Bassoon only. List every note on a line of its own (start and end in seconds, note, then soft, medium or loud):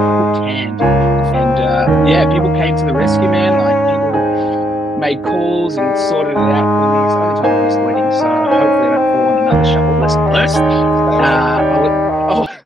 0.00 0.53 G#3 medium
0.80 1.29 A#3 medium
1.34 1.89 C4 medium
1.87 2.42 C#4 medium
2.40 2.94 A#3 medium
2.95 4.12 C#4 medium
4.11 5.22 C4 medium
5.77 6.29 G3 medium
6.35 7.39 G#3 loud
7.43 7.96 A#3 medium
7.95 8.22 C4 medium
8.21 8.48 D#4 medium
8.47 8.99 C#4 loud
8.97 9.52 C4 medium
9.51 10.03 A#3 medium
10.02 10.28 G#3 medium
10.27 10.52 G3 medium
10.54 11.60 G#3 medium
11.58 12.11 G3 medium
12.10 12.42 D#3 medium